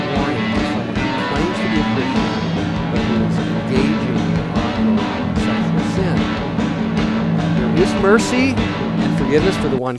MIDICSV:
0, 0, Header, 1, 4, 480
1, 0, Start_track
1, 0, Tempo, 401338
1, 664, Time_signature, 4, 2, 24, 8
1, 11700, End_track
2, 0, Start_track
2, 0, Title_t, "Distorted electric guitar"
2, 0, Program_c, 0, 30
2, 0, Note_on_c, 0, 50, 115
2, 411, Note_off_c, 0, 50, 0
2, 419, Note_on_c, 0, 45, 95
2, 638, Note_off_c, 0, 45, 0
2, 643, Note_on_c, 0, 50, 84
2, 881, Note_off_c, 0, 50, 0
2, 1145, Note_on_c, 0, 48, 103
2, 1376, Note_off_c, 0, 48, 0
2, 1389, Note_on_c, 0, 43, 105
2, 1857, Note_off_c, 0, 43, 0
2, 1868, Note_on_c, 0, 45, 97
2, 2328, Note_off_c, 0, 45, 0
2, 2333, Note_on_c, 0, 48, 90
2, 2550, Note_off_c, 0, 48, 0
2, 2554, Note_on_c, 0, 45, 81
2, 2567, Note_on_c, 0, 52, 77
2, 2574, Note_on_c, 0, 57, 87
2, 2792, Note_off_c, 0, 45, 0
2, 2799, Note_off_c, 0, 52, 0
2, 2802, Note_off_c, 0, 57, 0
2, 2817, Note_on_c, 0, 45, 64
2, 2820, Note_on_c, 0, 52, 80
2, 3026, Note_off_c, 0, 52, 0
2, 3029, Note_off_c, 0, 45, 0
2, 3041, Note_on_c, 0, 52, 85
2, 3044, Note_on_c, 0, 45, 75
2, 3259, Note_off_c, 0, 45, 0
2, 3266, Note_off_c, 0, 52, 0
2, 3273, Note_on_c, 0, 45, 71
2, 3280, Note_on_c, 0, 52, 80
2, 3502, Note_off_c, 0, 45, 0
2, 3506, Note_off_c, 0, 52, 0
2, 3523, Note_on_c, 0, 45, 97
2, 3532, Note_on_c, 0, 52, 112
2, 3542, Note_on_c, 0, 57, 120
2, 3756, Note_off_c, 0, 52, 0
2, 3757, Note_off_c, 0, 45, 0
2, 3766, Note_off_c, 0, 57, 0
2, 3770, Note_on_c, 0, 52, 78
2, 3776, Note_on_c, 0, 45, 68
2, 3991, Note_off_c, 0, 52, 0
2, 3993, Note_off_c, 0, 45, 0
2, 4016, Note_on_c, 0, 45, 71
2, 4018, Note_on_c, 0, 52, 81
2, 4233, Note_off_c, 0, 45, 0
2, 4235, Note_off_c, 0, 52, 0
2, 4256, Note_on_c, 0, 45, 62
2, 4258, Note_on_c, 0, 52, 73
2, 4474, Note_off_c, 0, 45, 0
2, 4475, Note_off_c, 0, 52, 0
2, 4496, Note_on_c, 0, 45, 82
2, 4503, Note_on_c, 0, 52, 80
2, 4518, Note_on_c, 0, 57, 75
2, 4723, Note_off_c, 0, 45, 0
2, 4727, Note_off_c, 0, 52, 0
2, 4735, Note_off_c, 0, 57, 0
2, 4741, Note_on_c, 0, 52, 74
2, 4748, Note_on_c, 0, 45, 71
2, 4956, Note_off_c, 0, 52, 0
2, 4960, Note_off_c, 0, 45, 0
2, 4976, Note_on_c, 0, 45, 74
2, 4989, Note_on_c, 0, 52, 84
2, 5194, Note_off_c, 0, 45, 0
2, 5201, Note_off_c, 0, 52, 0
2, 5221, Note_on_c, 0, 45, 65
2, 5230, Note_on_c, 0, 52, 81
2, 5437, Note_off_c, 0, 45, 0
2, 5441, Note_off_c, 0, 52, 0
2, 5443, Note_on_c, 0, 50, 94
2, 5454, Note_on_c, 0, 57, 108
2, 5466, Note_on_c, 0, 62, 114
2, 5677, Note_off_c, 0, 50, 0
2, 5683, Note_off_c, 0, 57, 0
2, 5689, Note_off_c, 0, 62, 0
2, 5707, Note_on_c, 0, 57, 71
2, 5709, Note_on_c, 0, 50, 74
2, 5920, Note_off_c, 0, 57, 0
2, 5921, Note_off_c, 0, 50, 0
2, 5945, Note_on_c, 0, 40, 91
2, 5946, Note_on_c, 0, 47, 97
2, 5962, Note_on_c, 0, 52, 91
2, 6168, Note_off_c, 0, 40, 0
2, 6169, Note_off_c, 0, 47, 0
2, 6177, Note_off_c, 0, 52, 0
2, 6194, Note_on_c, 0, 47, 73
2, 6203, Note_on_c, 0, 40, 74
2, 6404, Note_off_c, 0, 47, 0
2, 6408, Note_off_c, 0, 40, 0
2, 6436, Note_on_c, 0, 45, 88
2, 6437, Note_on_c, 0, 52, 79
2, 6454, Note_on_c, 0, 57, 87
2, 6650, Note_off_c, 0, 45, 0
2, 6655, Note_off_c, 0, 52, 0
2, 6663, Note_off_c, 0, 57, 0
2, 6664, Note_on_c, 0, 45, 68
2, 6677, Note_on_c, 0, 52, 77
2, 6879, Note_off_c, 0, 45, 0
2, 6885, Note_off_c, 0, 52, 0
2, 6911, Note_on_c, 0, 45, 80
2, 6911, Note_on_c, 0, 52, 77
2, 7122, Note_off_c, 0, 45, 0
2, 7123, Note_off_c, 0, 52, 0
2, 7144, Note_on_c, 0, 45, 75
2, 7151, Note_on_c, 0, 52, 79
2, 7347, Note_off_c, 0, 45, 0
2, 7361, Note_on_c, 0, 45, 88
2, 7362, Note_off_c, 0, 52, 0
2, 7380, Note_on_c, 0, 52, 95
2, 7389, Note_on_c, 0, 57, 97
2, 7597, Note_off_c, 0, 45, 0
2, 7606, Note_off_c, 0, 52, 0
2, 7611, Note_off_c, 0, 57, 0
2, 7625, Note_on_c, 0, 45, 65
2, 7634, Note_on_c, 0, 52, 76
2, 7839, Note_off_c, 0, 45, 0
2, 7844, Note_off_c, 0, 52, 0
2, 7868, Note_on_c, 0, 45, 74
2, 7879, Note_on_c, 0, 52, 79
2, 8081, Note_off_c, 0, 45, 0
2, 8087, Note_off_c, 0, 52, 0
2, 8106, Note_on_c, 0, 45, 61
2, 8106, Note_on_c, 0, 52, 73
2, 8301, Note_off_c, 0, 45, 0
2, 8315, Note_off_c, 0, 52, 0
2, 8315, Note_on_c, 0, 45, 83
2, 8329, Note_on_c, 0, 52, 92
2, 8333, Note_on_c, 0, 57, 97
2, 8555, Note_off_c, 0, 45, 0
2, 8562, Note_off_c, 0, 52, 0
2, 8563, Note_off_c, 0, 57, 0
2, 8569, Note_on_c, 0, 45, 76
2, 8574, Note_on_c, 0, 52, 72
2, 8792, Note_off_c, 0, 45, 0
2, 8794, Note_off_c, 0, 52, 0
2, 8838, Note_on_c, 0, 45, 70
2, 8843, Note_on_c, 0, 52, 83
2, 9037, Note_off_c, 0, 45, 0
2, 9044, Note_off_c, 0, 52, 0
2, 9051, Note_on_c, 0, 45, 77
2, 9059, Note_on_c, 0, 52, 84
2, 9273, Note_off_c, 0, 45, 0
2, 9277, Note_off_c, 0, 52, 0
2, 9279, Note_on_c, 0, 50, 94
2, 9288, Note_on_c, 0, 62, 105
2, 9290, Note_on_c, 0, 57, 89
2, 9517, Note_off_c, 0, 50, 0
2, 9521, Note_off_c, 0, 62, 0
2, 9522, Note_off_c, 0, 57, 0
2, 9533, Note_on_c, 0, 50, 70
2, 9550, Note_on_c, 0, 57, 80
2, 9754, Note_off_c, 0, 50, 0
2, 9763, Note_off_c, 0, 57, 0
2, 9779, Note_on_c, 0, 43, 94
2, 9788, Note_on_c, 0, 50, 96
2, 9799, Note_on_c, 0, 55, 100
2, 10007, Note_off_c, 0, 43, 0
2, 10011, Note_off_c, 0, 50, 0
2, 10017, Note_off_c, 0, 55, 0
2, 10019, Note_on_c, 0, 43, 75
2, 10026, Note_on_c, 0, 50, 72
2, 10238, Note_off_c, 0, 43, 0
2, 10240, Note_off_c, 0, 50, 0
2, 10245, Note_on_c, 0, 45, 79
2, 10248, Note_on_c, 0, 52, 84
2, 10248, Note_on_c, 0, 57, 84
2, 10480, Note_off_c, 0, 45, 0
2, 10482, Note_off_c, 0, 52, 0
2, 10482, Note_off_c, 0, 57, 0
2, 10500, Note_on_c, 0, 45, 69
2, 10506, Note_on_c, 0, 52, 86
2, 10718, Note_off_c, 0, 45, 0
2, 10721, Note_off_c, 0, 52, 0
2, 10732, Note_on_c, 0, 45, 74
2, 10748, Note_on_c, 0, 52, 71
2, 10955, Note_off_c, 0, 45, 0
2, 10962, Note_off_c, 0, 52, 0
2, 10994, Note_on_c, 0, 45, 67
2, 10998, Note_on_c, 0, 52, 82
2, 11206, Note_off_c, 0, 45, 0
2, 11207, Note_off_c, 0, 52, 0
2, 11228, Note_on_c, 0, 45, 98
2, 11235, Note_on_c, 0, 52, 108
2, 11252, Note_on_c, 0, 57, 116
2, 11452, Note_off_c, 0, 45, 0
2, 11456, Note_off_c, 0, 52, 0
2, 11464, Note_off_c, 0, 57, 0
2, 11476, Note_on_c, 0, 45, 68
2, 11490, Note_on_c, 0, 52, 72
2, 11687, Note_off_c, 0, 45, 0
2, 11694, Note_off_c, 0, 52, 0
2, 11700, End_track
3, 0, Start_track
3, 0, Title_t, "Muted distorted electric guitar strokes"
3, 886, Note_on_c, 9, 29, 58
3, 1006, Note_off_c, 9, 29, 0
3, 11700, End_track
4, 0, Start_track
4, 0, Title_t, "Drums"
4, 186, Note_on_c, 9, 36, 105
4, 186, Note_on_c, 9, 49, 52
4, 203, Note_on_c, 9, 38, 94
4, 306, Note_off_c, 9, 36, 0
4, 306, Note_off_c, 9, 49, 0
4, 323, Note_off_c, 9, 38, 0
4, 664, Note_on_c, 9, 36, 120
4, 671, Note_on_c, 9, 49, 68
4, 688, Note_on_c, 9, 38, 127
4, 783, Note_off_c, 9, 36, 0
4, 790, Note_off_c, 9, 49, 0
4, 807, Note_off_c, 9, 38, 0
4, 1138, Note_on_c, 9, 49, 61
4, 1143, Note_on_c, 9, 36, 96
4, 1155, Note_on_c, 9, 38, 104
4, 1258, Note_off_c, 9, 49, 0
4, 1262, Note_off_c, 9, 36, 0
4, 1275, Note_off_c, 9, 38, 0
4, 1625, Note_on_c, 9, 36, 127
4, 1626, Note_on_c, 9, 49, 69
4, 1643, Note_on_c, 9, 38, 108
4, 1745, Note_off_c, 9, 36, 0
4, 1746, Note_off_c, 9, 49, 0
4, 1763, Note_off_c, 9, 38, 0
4, 2104, Note_on_c, 9, 36, 109
4, 2128, Note_on_c, 9, 38, 59
4, 2223, Note_off_c, 9, 36, 0
4, 2247, Note_off_c, 9, 38, 0
4, 2369, Note_on_c, 9, 38, 65
4, 2488, Note_off_c, 9, 38, 0
4, 2584, Note_on_c, 9, 36, 115
4, 2584, Note_on_c, 9, 43, 89
4, 2584, Note_on_c, 9, 57, 110
4, 2601, Note_on_c, 9, 38, 116
4, 2704, Note_off_c, 9, 36, 0
4, 2704, Note_off_c, 9, 43, 0
4, 2704, Note_off_c, 9, 57, 0
4, 2721, Note_off_c, 9, 38, 0
4, 2825, Note_on_c, 9, 43, 52
4, 2945, Note_off_c, 9, 43, 0
4, 3054, Note_on_c, 9, 43, 80
4, 3071, Note_on_c, 9, 38, 94
4, 3174, Note_off_c, 9, 43, 0
4, 3191, Note_off_c, 9, 38, 0
4, 3303, Note_on_c, 9, 36, 86
4, 3315, Note_on_c, 9, 43, 68
4, 3423, Note_off_c, 9, 36, 0
4, 3435, Note_off_c, 9, 43, 0
4, 3543, Note_on_c, 9, 36, 125
4, 3549, Note_on_c, 9, 43, 89
4, 3566, Note_on_c, 9, 38, 108
4, 3663, Note_off_c, 9, 36, 0
4, 3669, Note_off_c, 9, 43, 0
4, 3686, Note_off_c, 9, 38, 0
4, 3779, Note_on_c, 9, 43, 63
4, 3781, Note_on_c, 9, 36, 73
4, 3899, Note_off_c, 9, 43, 0
4, 3901, Note_off_c, 9, 36, 0
4, 4025, Note_on_c, 9, 43, 73
4, 4042, Note_on_c, 9, 38, 110
4, 4145, Note_off_c, 9, 43, 0
4, 4161, Note_off_c, 9, 38, 0
4, 4257, Note_on_c, 9, 43, 54
4, 4376, Note_off_c, 9, 43, 0
4, 4488, Note_on_c, 9, 43, 88
4, 4497, Note_on_c, 9, 36, 117
4, 4504, Note_on_c, 9, 38, 122
4, 4607, Note_off_c, 9, 43, 0
4, 4617, Note_off_c, 9, 36, 0
4, 4624, Note_off_c, 9, 38, 0
4, 4732, Note_on_c, 9, 43, 62
4, 4852, Note_off_c, 9, 43, 0
4, 4962, Note_on_c, 9, 43, 80
4, 4978, Note_on_c, 9, 38, 93
4, 5081, Note_off_c, 9, 43, 0
4, 5098, Note_off_c, 9, 38, 0
4, 5201, Note_on_c, 9, 43, 63
4, 5211, Note_on_c, 9, 36, 91
4, 5320, Note_off_c, 9, 43, 0
4, 5331, Note_off_c, 9, 36, 0
4, 5445, Note_on_c, 9, 43, 80
4, 5451, Note_on_c, 9, 36, 115
4, 5462, Note_on_c, 9, 38, 113
4, 5565, Note_off_c, 9, 43, 0
4, 5570, Note_off_c, 9, 36, 0
4, 5581, Note_off_c, 9, 38, 0
4, 5686, Note_on_c, 9, 43, 53
4, 5689, Note_on_c, 9, 36, 73
4, 5805, Note_off_c, 9, 43, 0
4, 5809, Note_off_c, 9, 36, 0
4, 5932, Note_on_c, 9, 43, 78
4, 5949, Note_on_c, 9, 38, 98
4, 6052, Note_off_c, 9, 43, 0
4, 6069, Note_off_c, 9, 38, 0
4, 6171, Note_on_c, 9, 43, 47
4, 6291, Note_off_c, 9, 43, 0
4, 6404, Note_on_c, 9, 43, 88
4, 6410, Note_on_c, 9, 36, 110
4, 6420, Note_on_c, 9, 38, 115
4, 6523, Note_off_c, 9, 43, 0
4, 6529, Note_off_c, 9, 36, 0
4, 6540, Note_off_c, 9, 38, 0
4, 6647, Note_on_c, 9, 43, 55
4, 6767, Note_off_c, 9, 43, 0
4, 6890, Note_on_c, 9, 43, 77
4, 6907, Note_on_c, 9, 38, 96
4, 7010, Note_off_c, 9, 43, 0
4, 7026, Note_off_c, 9, 38, 0
4, 7140, Note_on_c, 9, 36, 88
4, 7146, Note_on_c, 9, 43, 60
4, 7259, Note_off_c, 9, 36, 0
4, 7266, Note_off_c, 9, 43, 0
4, 7383, Note_on_c, 9, 36, 115
4, 7388, Note_on_c, 9, 43, 92
4, 7405, Note_on_c, 9, 38, 114
4, 7502, Note_off_c, 9, 36, 0
4, 7508, Note_off_c, 9, 43, 0
4, 7525, Note_off_c, 9, 38, 0
4, 7621, Note_on_c, 9, 36, 76
4, 7632, Note_on_c, 9, 43, 56
4, 7740, Note_off_c, 9, 36, 0
4, 7751, Note_off_c, 9, 43, 0
4, 7859, Note_on_c, 9, 43, 86
4, 7876, Note_on_c, 9, 38, 101
4, 7979, Note_off_c, 9, 43, 0
4, 7996, Note_off_c, 9, 38, 0
4, 8102, Note_on_c, 9, 43, 53
4, 8222, Note_off_c, 9, 43, 0
4, 8341, Note_on_c, 9, 36, 123
4, 8342, Note_on_c, 9, 43, 98
4, 8359, Note_on_c, 9, 38, 120
4, 8460, Note_off_c, 9, 36, 0
4, 8461, Note_off_c, 9, 43, 0
4, 8478, Note_off_c, 9, 38, 0
4, 8580, Note_on_c, 9, 43, 68
4, 8699, Note_off_c, 9, 43, 0
4, 8817, Note_on_c, 9, 43, 86
4, 8833, Note_on_c, 9, 38, 100
4, 8936, Note_off_c, 9, 43, 0
4, 8953, Note_off_c, 9, 38, 0
4, 9055, Note_on_c, 9, 43, 64
4, 9057, Note_on_c, 9, 36, 82
4, 9175, Note_off_c, 9, 43, 0
4, 9176, Note_off_c, 9, 36, 0
4, 9296, Note_on_c, 9, 36, 112
4, 9296, Note_on_c, 9, 43, 82
4, 9312, Note_on_c, 9, 38, 111
4, 9415, Note_off_c, 9, 43, 0
4, 9416, Note_off_c, 9, 36, 0
4, 9432, Note_off_c, 9, 38, 0
4, 9530, Note_on_c, 9, 43, 55
4, 9535, Note_on_c, 9, 36, 77
4, 9650, Note_off_c, 9, 43, 0
4, 9655, Note_off_c, 9, 36, 0
4, 9761, Note_on_c, 9, 43, 75
4, 9778, Note_on_c, 9, 38, 97
4, 9881, Note_off_c, 9, 43, 0
4, 9897, Note_off_c, 9, 38, 0
4, 10004, Note_on_c, 9, 43, 53
4, 10124, Note_off_c, 9, 43, 0
4, 10248, Note_on_c, 9, 43, 82
4, 10254, Note_on_c, 9, 36, 120
4, 10265, Note_on_c, 9, 38, 118
4, 10368, Note_off_c, 9, 43, 0
4, 10374, Note_off_c, 9, 36, 0
4, 10384, Note_off_c, 9, 38, 0
4, 10496, Note_on_c, 9, 43, 62
4, 10615, Note_off_c, 9, 43, 0
4, 10740, Note_on_c, 9, 43, 75
4, 10756, Note_on_c, 9, 38, 100
4, 10859, Note_off_c, 9, 43, 0
4, 10876, Note_off_c, 9, 38, 0
4, 10979, Note_on_c, 9, 43, 59
4, 10980, Note_on_c, 9, 36, 87
4, 11099, Note_off_c, 9, 43, 0
4, 11100, Note_off_c, 9, 36, 0
4, 11221, Note_on_c, 9, 36, 118
4, 11222, Note_on_c, 9, 43, 91
4, 11239, Note_on_c, 9, 38, 110
4, 11340, Note_off_c, 9, 36, 0
4, 11342, Note_off_c, 9, 43, 0
4, 11359, Note_off_c, 9, 38, 0
4, 11462, Note_on_c, 9, 36, 67
4, 11464, Note_on_c, 9, 43, 52
4, 11582, Note_off_c, 9, 36, 0
4, 11584, Note_off_c, 9, 43, 0
4, 11700, End_track
0, 0, End_of_file